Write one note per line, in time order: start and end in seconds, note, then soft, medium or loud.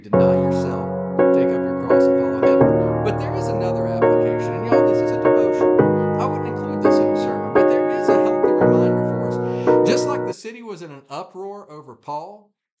0.13 2.57 F#2 medium
0.13 2.57 C#3 medium
0.13 1.13 C#4 medium
0.13 1.13 F#4 medium
0.13 1.13 B4 medium
0.13 1.13 C#5 medium
1.19 1.85 C#4 medium
1.19 1.85 F#4 medium
1.19 1.85 B4 medium
1.19 1.86 C#5 medium
1.90 2.40 C#4 medium
1.90 2.40 F#4 medium
1.90 2.40 B4 medium
1.90 2.40 C#5 medium
2.42 2.61 C#4 medium
2.42 2.59 F#4 medium
2.42 2.61 B4 medium
2.42 2.59 C#5 medium
2.61 5.39 D#2 medium
2.61 5.39 A#2 medium
2.61 3.93 D#4 medium
2.61 3.93 F#4 medium
2.61 3.93 A#4 medium
2.61 3.93 C#5 medium
4.02 4.68 D#4 medium
4.02 4.68 F#4 medium
4.02 4.68 A#4 medium
4.02 4.68 C#5 medium
4.72 5.22 D#4 medium
4.72 5.22 F#4 medium
4.72 5.22 A#4 medium
4.72 5.22 C#5 medium
5.25 5.58 D#4 medium
5.25 5.58 F#4 medium
5.25 5.58 A#4 medium
5.25 5.58 C#5 medium
5.60 5.77 D#4 medium
5.60 5.77 F#4 medium
5.60 5.77 A#4 soft
5.60 5.77 C#5 medium
5.78 8.57 G#2 medium
5.78 8.57 D#3 medium
5.78 6.78 D#4 medium
5.78 6.78 F#4 medium
5.78 6.78 G#4 medium
5.78 6.78 B4 medium
6.85 7.51 D#4 medium
6.85 7.51 F#4 medium
6.85 7.51 G#4 medium
6.85 7.51 C#5 medium
7.55 8.05 D#4 medium
7.55 8.05 F#4 medium
7.55 8.05 G#4 medium
7.55 8.05 C#5 medium
8.08 8.41 D#4 medium
8.08 8.41 F#4 medium
8.08 8.41 G#4 medium
8.08 8.41 C#5 medium
8.43 8.59 D#4 medium
8.43 8.59 F#4 soft
8.43 8.60 G#4 soft
8.43 8.60 B4 medium
8.61 10.34 B2 medium
8.61 10.34 F#3 medium
8.61 9.60 D#4 medium
8.61 9.60 F#4 medium
8.61 9.60 A#4 medium
8.61 9.60 B4 medium
9.67 10.33 D#4 medium
9.67 10.33 F#4 medium
9.67 10.33 A#4 medium
9.67 10.33 B4 medium